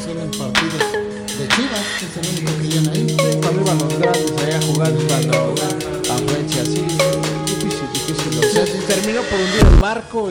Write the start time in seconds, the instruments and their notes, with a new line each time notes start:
Already playing: analog synth pad G#3 G#4 B4 D#5
0.33 open hi-hat
0.56 clap
0.70 open hi-hat
0.80 synth pluck G#4, clap, open hi-hat
0.94 synth pluck G#4
1.04 reverse cymbal
1.28 open hi-hat
1.51 clap
1.76 open hi-hat
2.00 analog synth pad D#3 D#4 F#4 A#4, closed hi-hat, riser
2.13 closed hi-hat
2.23 open hi-hat
2.37 closed hi-hat
2.47 snare, closed hi-hat
2.70 snare, closed hi-hat, open hi-hat
2.85 closed hi-hat
2.95 closed hi-hat
3.08 open hi-hat
3.19 synth pluck C#5, closed hi-hat, open hi-hat
3.32 closed hi-hat
3.42 snare, closed hi-hat
3.66 closed hi-hat, open hi-hat
3.80 closed hi-hat
3.90 closed hi-hat
4.03 synth pluck A#4
4.14 synth pluck A#4, closed hi-hat, open hi-hat
4.27 closed hi-hat
4.38 snare, closed hi-hat
4.51 open hi-hat
4.61 closed hi-hat, open hi-hat
4.75 closed hi-hat
4.85 closed hi-hat
4.99 snare
5.09 closed hi-hat, open hi-hat
5.22 closed hi-hat
5.32 synth pluck C#5, snare, closed hi-hat
5.57 closed hi-hat, open hi-hat
5.70 closed hi-hat
5.80 analog synth pad G#4, closed hi-hat
5.93 closed hi-hat
6.04 open hi-hat
6.18 closed hi-hat
6.28 snare, closed hi-hat
6.52 snare, closed hi-hat, open hi-hat
6.65 closed hi-hat
6.76 closed hi-hat
6.89 open hi-hat
6.99 synth pluck C#5, snare, closed hi-hat, open hi-hat
7.13 closed hi-hat
7.23 snare, closed hi-hat
7.47 closed hi-hat, open hi-hat
7.61 closed hi-hat
7.71 closed hi-hat
7.95 closed hi-hat, open hi-hat
8.08 closed hi-hat
8.19 snare, closed hi-hat
8.32 open hi-hat
8.42 synth pluck G#4, closed hi-hat, open hi-hat
8.56 synth pluck G#4, closed hi-hat
8.66 closed hi-hat, reverse cymbal
8.79 snare
8.90 closed hi-hat, open hi-hat
9.04 closed hi-hat
9.62 detuned saw bass D#1, kick, closed hi-hat, crash
9.74 closed hi-hat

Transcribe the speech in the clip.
solo en partidos de Chivas, es el único que llena ahí. Sí, cuando iban los grandes allá a jugar, cuando verdad. a Francia, así, eh, difícil, difícil. O Sí, sea, sí, sí. terminó por hundir el barco